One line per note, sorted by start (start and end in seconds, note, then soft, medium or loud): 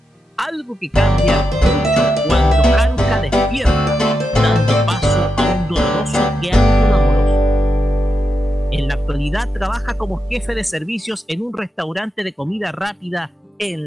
0.94 1.48 G1 medium
0.94 1.15 D3 medium
0.94 1.15 F#3 medium
0.94 1.15 B3 medium
0.94 1.16 D4 medium
0.94 1.16 G4 medium
1.18 1.51 D5 medium
1.28 1.39 D3 medium
1.28 1.39 F#3 medium
1.28 1.39 B3 medium
1.28 1.39 D4 medium
1.28 1.39 G4 medium
1.52 1.64 C5 medium
1.61 2.16 D2 medium
1.61 1.82 D3 medium
1.61 1.82 F#3 medium
1.61 1.82 B3 medium
1.61 1.83 D4 medium
1.61 1.83 G4 medium
1.66 1.71 B4 medium
1.85 2.16 E5 medium
1.96 2.07 D3 medium
1.96 2.07 F#3 medium
1.96 2.07 B3 medium
1.96 2.07 D4 medium
1.96 2.07 G4 medium
2.16 2.30 D5 medium
2.29 2.84 C2 medium
2.29 2.50 C3 medium
2.29 2.50 G3 medium
2.29 2.50 B3 medium
2.29 2.50 E4 medium
2.29 2.51 G4 medium
2.29 2.35 C5 medium
2.51 2.82 E5 medium
2.64 2.74 C3 medium
2.64 2.74 G3 medium
2.64 2.75 B3 medium
2.64 2.75 E4 medium
2.64 2.75 G4 medium
2.97 3.51 G1 medium
2.97 3.18 C3 medium
2.97 3.18 G3 medium
2.97 3.18 B3 medium
2.97 3.18 E4 medium
2.97 3.18 G4 medium
3.32 3.42 C3 medium
3.32 3.43 G3 medium
3.32 3.43 B3 medium
3.32 3.43 E4 medium
3.32 3.43 G4 medium
3.64 4.19 D2 medium
3.64 3.85 D3 medium
3.64 3.86 A3 medium
3.64 3.86 C4 medium
3.64 3.86 F#4 medium
3.64 3.86 A4 medium
3.87 4.18 D5 medium
4.00 4.10 D3 medium
4.00 4.10 A3 medium
4.00 4.10 C4 medium
4.00 4.11 F#4 medium
4.00 4.11 A4 medium
4.20 4.34 C5 medium
4.33 4.89 A1 medium
4.33 4.55 D3 medium
4.33 4.55 A3 medium
4.33 4.55 C4 medium
4.33 4.55 F#4 medium
4.33 4.55 A4 medium
4.33 4.55 B4 medium
4.56 4.69 C5 medium
4.68 4.79 D3 medium
4.68 4.79 A3 medium
4.68 4.79 C4 medium
4.68 4.79 F#4 medium
4.68 4.80 A4 medium
4.68 4.76 D5 medium
4.91 6.11 G5 medium
5.02 5.61 G1 medium
5.02 5.24 D3 medium
5.02 5.25 F#3 medium
5.02 5.24 B3 medium
5.02 5.25 D4 medium
5.02 5.25 G4 medium
5.38 5.50 D3 medium
5.38 5.50 F#3 medium
5.38 5.50 B3 medium
5.38 5.50 D4 medium
5.38 5.51 G4 medium
5.76 6.37 D2 medium
5.76 5.99 D3 medium
5.76 5.99 F#3 medium
5.76 5.99 B3 medium
5.76 5.99 D4 medium
5.76 5.99 G4 medium
6.13 6.26 D3 medium
6.13 6.27 F#3 medium
6.13 6.26 B3 medium
6.13 6.27 D4 medium
6.13 6.27 G4 medium
6.52 10.58 G1 medium
6.52 10.63 G2 medium
6.52 10.63 D3 medium
6.52 10.64 B3 medium
6.52 10.64 D4 medium
6.52 10.65 G4 medium